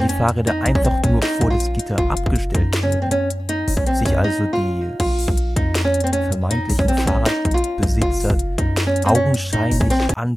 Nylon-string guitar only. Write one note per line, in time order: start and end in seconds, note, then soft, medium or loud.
0.09 0.26 C#4 medium
0.47 0.73 D#4 medium
0.75 0.84 C#4 medium
0.84 1.01 C4 medium
1.04 1.20 C#4 medium
1.22 1.49 D#4 loud
1.50 1.95 F4 medium
1.98 2.51 F4 loud
2.54 2.81 D#4 medium
2.83 3.00 C#4 medium
3.02 3.10 C4 medium
3.11 3.28 C#4 medium
3.49 3.76 D#4 loud
3.77 3.85 C#4 medium
3.87 4.03 C4 medium
4.06 4.22 C#4 medium
4.24 4.51 D#4 loud
4.53 4.97 F4 medium
5.00 5.53 F4 loud
5.57 5.83 D#4 medium
5.85 6.01 C#4 medium
6.04 6.12 C4 medium
6.13 6.30 C#4 medium
6.51 6.77 D#4 loud
6.79 6.87 C#4 medium
6.88 7.05 C4 medium
7.07 7.24 C#4 medium
7.26 7.53 D#4 loud
7.54 7.99 F4 medium
8.02 8.55 F4 loud
8.58 8.85 D#4 medium
8.87 9.03 C#4 medium
9.06 9.14 C4 medium
9.15 9.32 C#4 medium
9.53 9.79 D#4 loud
9.80 9.89 C#4 medium
9.90 10.07 C4 medium
10.09 10.14 C#4 medium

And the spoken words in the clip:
die Fahrräder einfach nur vor das Gitter abgestellt wurden, sich also die vermeintlichen Fahrradbesitzer augenscheinlich an